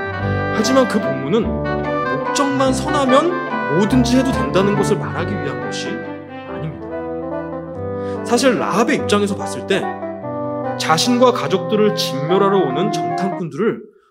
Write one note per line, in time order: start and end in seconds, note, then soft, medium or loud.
0.00 0.15 E2 medium
0.00 1.37 G2 medium
0.00 0.12 G3 medium
0.00 0.21 G3 medium
0.00 1.40 G3 soft
0.00 0.11 B3 medium
0.00 0.12 E4 medium
0.00 0.11 G4 medium
0.00 0.16 B4 soft
0.00 0.11 G5 medium
0.00 0.12 G5 medium
0.08 0.22 F#3 medium
0.08 1.30 B3 soft
0.12 1.42 E4 soft
0.12 0.17 F#4 medium
0.12 0.22 F#5 medium
0.17 1.39 B4 soft
0.21 0.54 G1 medium
0.21 0.54 G2 medium
0.21 1.23 G3 medium
0.21 0.63 B3 medium
0.21 1.22 G4 medium
0.21 1.21 G5 medium
0.63 0.94 B3 medium
0.63 1.05 D4 medium
0.63 0.94 E4 medium
0.63 0.94 E5 medium
1.03 1.35 B3 medium
1.03 1.44 E4 medium
1.03 1.34 E4 medium
1.03 1.34 E5 medium
1.27 2.61 D3 medium
1.31 2.63 B3 medium
1.35 2.65 F#4 medium
1.40 1.77 D2 medium
1.40 1.86 D4 medium
1.40 2.67 B4 medium
1.65 1.84 F#3 medium
1.65 1.74 F#4 medium
1.65 1.85 F#5 medium
1.85 2.67 B3 medium
1.85 2.16 B3 medium
1.85 2.16 D4 medium
1.85 1.95 D4 medium
1.85 2.05 D5 loud
1.85 2.16 F#5 medium
1.85 2.04 D6 medium
2.04 2.26 C4 medium
2.04 2.15 C5 loud
2.04 2.25 C6 medium
2.25 2.39 B3 medium
2.25 2.57 B3 medium
2.25 2.58 D4 medium
2.25 2.57 B4 medium
2.25 2.58 F#5 medium
2.25 2.55 B5 medium
2.50 3.85 C3 medium
2.55 2.62 G3 medium
2.55 3.87 A3 medium
2.55 2.63 G4 medium
2.55 2.67 G5 medium
2.60 3.82 G4 soft
2.64 3.00 C2 medium
2.64 3.00 C2 loud
2.64 3.00 C2 medium
2.64 3.86 E5 medium
2.68 3.08 C4 medium
2.88 2.98 F#3 medium
2.88 2.97 F#4 medium
2.88 3.08 F#5 medium
3.07 3.50 A3 medium
3.07 3.40 A3 medium
3.07 3.28 D4 loud
3.07 3.40 E4 medium
3.07 3.18 D5 loud
3.07 3.40 G5 medium
3.07 3.29 D6 medium
3.27 3.49 C4 medium
3.27 3.49 C5 medium
3.27 3.49 C6 medium
3.48 3.91 G3 medium
3.48 3.81 A3 medium
3.48 3.63 B3 medium
3.48 3.81 E4 medium
3.48 3.81 B4 medium
3.48 3.82 G5 medium
3.48 3.79 B5 medium
3.74 4.27 C#3 medium
3.79 3.86 A3 medium
3.79 4.29 A#3 soft
3.79 3.92 A5 medium
3.83 4.23 G4 soft
3.83 3.87 A4 medium
3.87 4.25 C#2 medium
3.87 4.33 E5 soft
3.92 4.25 C#2 medium
3.92 4.36 A#3 medium
3.92 4.24 A#3 medium
3.92 4.23 E4 medium
3.92 4.23 G5 medium
4.11 4.56 D3 medium
4.11 4.32 E3 medium
4.11 4.33 E4 medium
4.11 4.33 E5 medium
4.19 4.71 B3 soft
4.24 4.73 G4 soft
4.29 4.70 D5 soft
4.33 4.67 D2 medium
4.33 4.90 A3 medium
4.33 4.66 B3 medium
4.33 4.44 C4 medium
4.33 4.65 D4 medium
4.33 4.44 C5 medium
4.33 4.66 G5 medium
4.33 4.53 C6 medium
4.55 5.11 D3 medium
4.55 4.65 B3 medium
4.55 4.76 B4 medium
4.55 4.74 B5 medium
4.62 5.14 C4 soft
4.67 5.16 F#4 soft
4.71 5.13 D5 soft
4.76 5.10 D2 medium
4.76 4.91 A3 medium
4.76 5.08 C4 medium
4.76 5.08 D4 medium
4.76 4.91 A4 medium
4.76 5.08 F#5 medium
4.76 5.06 A5 medium
5.00 6.41 G2 soft
5.05 6.68 B3 soft
5.05 5.18 F#4 medium
5.09 5.17 F#3 medium
5.09 6.46 D4 soft
5.09 5.19 F#5 medium
5.14 6.48 D5 soft
5.18 5.53 G1 medium
5.18 5.53 G2 medium
5.18 5.61 F#3 medium
5.18 6.24 B3 medium
5.18 5.64 F#4 medium
5.18 5.60 F#5 medium
5.61 6.04 G3 soft
5.61 5.71 G3 medium
5.61 5.94 D4 medium
5.61 6.06 G4 medium
5.61 5.95 D5 medium
5.61 6.03 G5 soft
5.84 5.92 E4 medium
6.06 6.38 D4 medium
6.06 6.15 D4 medium
6.06 6.38 D5 medium
6.28 6.49 C4 medium
6.48 7.76 E2 medium
6.48 7.70 E3 medium
6.48 6.63 G3 medium
6.70 7.93 B3 soft
6.80 6.91 A3 medium
6.90 7.22 B3 medium
6.90 7.06 B4 soft
6.90 7.30 E5 soft
6.90 6.98 E5 soft
7.11 8.34 B4 soft
7.22 7.27 C4 medium
7.31 7.41 D4 medium
7.31 7.48 B4 soft
7.31 8.13 E5 soft
7.31 7.39 E5 soft
7.52 7.59 C4 medium
7.52 8.76 G4 soft
7.67 7.76 C4 medium
7.74 8.97 G2 medium
7.74 10.23 G3 medium
7.74 8.18 B3 medium
7.94 9.18 B3 soft
8.14 8.35 A3 medium
8.14 8.31 B4 soft
8.14 8.55 E5 soft
8.14 8.24 E5 soft
8.35 8.58 G3 medium
8.35 9.58 B4 soft
8.56 8.98 E3 medium
8.56 8.74 B4 soft
8.56 9.00 E5 soft
8.56 8.64 E5 soft
8.77 10.00 G4 soft
8.98 10.24 G2 medium
8.98 9.13 B3 medium
9.19 10.42 B3 soft
9.30 9.35 C4 medium
9.39 9.54 D4 medium
9.39 9.56 B4 soft
9.39 9.80 D5 soft
9.39 9.48 G5 soft
9.60 10.83 B4 soft
9.72 9.77 E4 medium
9.81 9.92 F#4 medium
9.81 9.97 B4 soft
9.81 10.63 D5 soft
9.81 9.89 G5 soft
10.01 10.11 E4 medium
10.01 11.23 G4 soft
10.22 11.47 B2 medium
10.22 11.44 B3 medium
10.22 10.63 D4 medium
10.43 11.48 B3 soft
10.63 10.73 C4 medium
10.63 10.79 B4 medium
10.63 11.04 D5 soft
10.63 10.70 G5 medium
10.84 11.07 B3 medium
10.84 11.48 B4 soft
11.04 11.46 G3 medium
11.04 11.20 B4 soft
11.04 11.48 D5 soft
11.04 11.12 G5 medium
11.25 12.48 G4 soft
11.46 12.70 E3 medium
11.46 11.80 E3 medium
11.46 12.27 C4 medium
11.67 12.70 C4 soft
11.87 12.03 C5 medium
11.87 12.28 E5 soft
11.87 11.95 G5 medium
12.08 12.71 C5 soft
12.28 12.50 E4 medium
12.28 12.43 C5 soft
12.28 12.71 E5 medium
12.28 12.35 G5 soft
12.49 12.69 F#4 medium
12.49 13.28 G4 soft
12.69 13.42 D#3 medium
12.69 13.04 D#3 medium
12.69 13.30 F4 medium
12.90 13.42 C#4 soft
13.10 13.42 C#5 soft
13.10 13.25 C#5 soft
13.10 13.18 G5 medium
13.29 13.41 D#4 medium
13.29 13.42 G4 soft